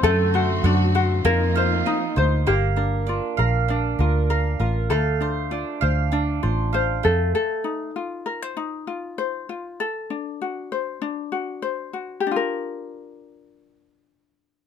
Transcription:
X:1
M:4/4
L:1/16
Q:1/4=98
K:Bb
V:1 name="Mandolin"
A,2 c2 ^f2 c2 B,2 =f2 E2 c2 | [B,f]2 B2 D2 f2 D2 B2 f2 B2 | [A,f]2 c2 D2 f2 D2 c2 f2 A,2 | z16 |
z16 | z16 |]
V:2 name="Ukulele"
A2 ^F2 D2 F2 B2 c2 E2 c2 | G2 D2 F2 B2 D2 F2 B2 F2 | A2 D2 F2 c2 D2 F2 c2 A2 | A2 E2 F2 B c E2 F2 c2 F2 |
A2 D2 ^F2 c2 D2 F2 c2 F2 | [DFGB]16 |]
V:3 name="String section"
[D,^F,A,C^F]8 [=F,B,CE=F]8 | z16 | z16 | z16 |
z16 | z16 |]
V:4 name="Fingered electric bass" clef=bass
^F,,4 F,,4 =F,,4 z2 D,,2 | G,,,4- G,,, z B,,,4 D,,4 A,,,2 | D,,4- D,, z D,,4 A,,,4 F,,2 | z16 |
z16 | z16 |]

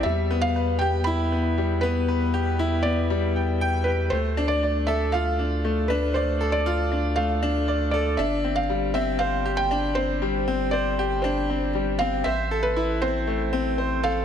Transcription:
X:1
M:4/4
L:1/16
Q:1/4=118
K:Ddor
V:1 name="Felt piano"
e3 f3 g2 b6 B2- | B6 d8 B2 | c3 d3 e2 f6 B2 | c3 d4- d f6 d2 |
e3 f3 e2 f3 g3 c2- | c4 d4 c4 z2 f2 | e3 B3 c8 f2 |]
V:2 name="Upright piano"
G,2 B,2 B2 G2 E2 B,2 G,2 B,2 | B2 G2 E2 B,2 G,2 g2 g2 G2 | A,2 D2 d2 A2 F2 D2 A,2 D2 | d2 A2 F2 D2 A,2 D2 d2 A2 |
D2 C2 G,2 C2 c2 G2 D2 C2 | G,2 C2 c2 G2 D2 C2 G,2 C2 | c2 A2 E2 C2 A,2 C2 c2 A2 |]
V:3 name="Analog synth bass" clef=bass
E,,16- | E,,16 | D,,16- | D,,16 |
G,,,16- | G,,,16 | A,,,16 |]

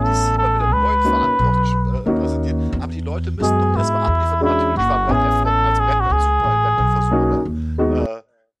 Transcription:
X:1
M:4/4
L:1/16
Q:"Swing 16ths" 1/4=89
K:B
V:1 name="Muted trumpet"
=A2 A G B8 z4 | z4 G2 E4 E2 F2 G2 | =A2 G F G8 z4 |]
V:2 name="Upright piano"
[B,CEg]4 z2 [A,CDF]2 z4 [A,CDF]4 | z4 [G,B,Fd]4 z2 [G,C=DF]2 z2 [B,CEg]2- | [B,CEg]4 z6 [A,CDF]2 z2 [G,B,DF]2 |]
V:3 name="Upright bass" clef=bass
=A,,,4 C,,3 z B,,,3 z D,,4 | E,,4 F,,2 G,,2 E,,4 F,,,2 =A,,,2- | =A,,,4 C,,2 A,,,2 B,,,3 z D,,4 |]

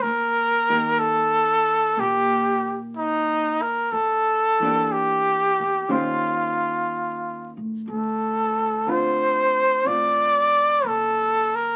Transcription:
X:1
M:4/4
L:1/8
Q:"Swing" 1/4=61
K:Eblyd
V:1 name="Trumpet"
B2 A2 G z E B | A2 G2 F3 z | A2 c2 d2 A B |]
V:2 name="Hollow-body jazz guitar"
z [E,B,G]3 [B,G]4 | z [=E,B,DG]3 [_E,_DGc]4 | z2 [D,CF]2 [CF]4 |]
V:3 name="Upright bass" clef=bass
E,,4 B,,4 | =E,,3 E,, _E,,3 A,, | D,,4 A,,,2 ^F,,,2 |]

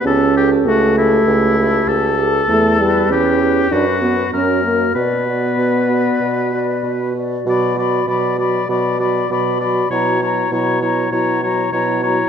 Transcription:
X:1
M:4/4
L:1/8
Q:1/4=98
K:Amix
V:1 name="Flute"
A A2 A2 A2 A | [K:Bm] z B2 B B B ^A A | d d2 d2 d2 d | b b b b b b b b |
^a a a a a a a a |]
V:2 name="Oboe"
A G F E3 A2- | [K:Bm] A2 G2 F2 ^A2 | B6- B z | d d d d d d d d |
c c c c c c c c |]
V:3 name="Clarinet"
G G2 G2 G2 G | [K:Bm] z G2 G F F F F | F F2 F2 F2 F | F F F F F F F F |
E E E E E E E E |]
V:4 name="French horn" clef=bass
C2 A,4- A, z | [K:Bm] A, G, C2 D B, C ^A, | B,6- B, z | F, F, F, F, F, F, F, F, |
F, F, F, F, F, F, F, F, |]
V:5 name="Bassoon" clef=bass
C,,2 C,,2 C,,2 C,,2 | [K:Bm] E,,2 E,,2 F,,2 F,,2 | B,,2 B,,2 B,,2 B,,2 | B,,2 B,,2 B,,2 B,,2 |
B,,2 B,,2 B,,2 B,,2 |]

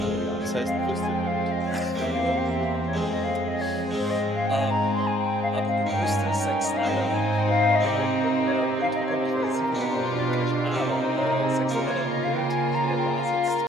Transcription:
X:1
M:4/4
L:1/16
Q:1/4=123
K:Fm
V:1 name="Flute"
A c2 d e f g2 a g f2 e d e2 | =e f2 g e2 c d c _e f2 e d2 c | c e2 f g a b2 c' a g2 f e f2 | g a2 b g2 e f e g a2 g f2 e |
G A2 B c d e2 f e d2 c A B2 | =B c2 =d B2 G A G _B c2 B A2 G | B d2 e f g a2 b a g2 f2 B2 |]
V:2 name="Violin section"
F16 | G8 A8- | A16 | B8 c8 |
G16- | G16 | B16 |]
V:3 name="Violin section"
C16- | C16 | C16 | E16- |
E16 | F8 E8 | F16 |]
V:4 name="Harpsichord"
[F,,A,CF]16 | [=E,,B,CG]8 [F,,A,CA]8 | [A,,A,CA]16 | [G,,DEB]8 [A,,CEc]8 |
[C,CEG]16 | [=B,,=DFG]8 [C,CEG]8 | [D,B,FB]16 |]
V:5 name="Viola section"
A,16 | B,8 A,8- | A,16 | D8 C8- |
C16 | =D8 C8 | B,16 |]
V:6 name="Cello section" clef=bass
F,,16 | =E,,8 F,,8 | A,,16 | G,,8 A,,8 |
C,16 | =B,,8 C,8 | D,16 |]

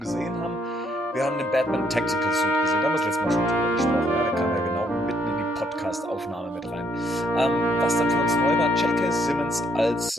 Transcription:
X:1
M:3/4
L:1/8
Q:1/4=106
K:Bb
V:1 name="Trumpet"
F3 d c2 | B6 | F3 d c2 | B4- B z |
B6- | B6 |]
V:2 name="Trumpet"
B,3 F E2 | E6 | B,3 F F2 | D4- D z |
B,6- | B,6 |]
V:3 name="French horn"
D z4 z | E z4 z | D z C z C z | D z4 z |
D6- | D6 |]
V:4 name="Trombone"
F, z4 z | G, z4 z | F, z G, z A, z | B, z D E F D |
B,6- | B,6 |]
V:5 name="Bass trombone" clef=bass
B,,,2 z4 | B,,,2 z4 | B,,,2 E,,2 F,,2 | B,,,2 z4 |
B,,,6- | B,,,6 |]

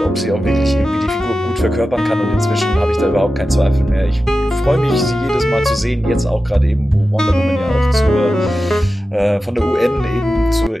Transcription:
X:1
M:4/4
L:1/8
Q:"Swing" 1/4=157
K:Db
V:1 name="Tenor saxophone"
z2 D2 E F G2 | z2 E2 F G A2 | z6 A F | (3G A G F A =A d z2 |
z4 z E D C | _C =A, _A, G, F, A, z2 | [K:F#m] z2 G2 F E3 |]
V:2 name="Grand piano"
[G,A,B,DF]2 [G,A,B,DF] z4 z | [G,B,DEF] z2 [A,B,CEG]3 z [A,CDEF]- | [A,CDEF]2 [A,CDEF]3 z3 | z [G,B,CEG] z4 z [F,B,CDA] |
z8 | z2 [F,_CD=DA]3 z3 | [K:F#m] z6 z [F,A,C^DG] |]
V:3 name="Upright bass" clef=bass
G,,2 D,,2 F,, z G,,2 | E,,2 B,,2 A,,2 E,,2 | D,,2 C,,2 B,,,2 A,,,2 | C,,2 B,,,2 D,,2 =A,,,2 |
B,,,2 D,,2 A,,2 F,,2 | D,,2 A,,2 F,,2 =G,,2 | [K:F#m] F,,2 E,,2 B,,,2 A,,,2 |]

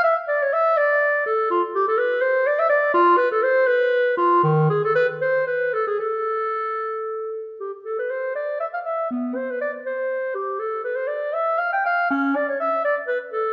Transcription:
X:1
M:6/8
L:1/16
Q:3/8=81
K:Ddor
V:1 name="Clarinet"
e2 d _d e2 =d4 A2 | [K:Am] F2 G A B2 c2 d e d2 | F2 B A c2 B4 F2 | ^D,2 ^G A B2 c2 B2 A G |
A8- A2 z2 | [K:C] G2 A B c2 d2 e f e2 | B,2 c B d2 c4 G2 | A2 B c d2 e2 f g f2 |
_D2 =d _d e2 =d2 B2 A2 |]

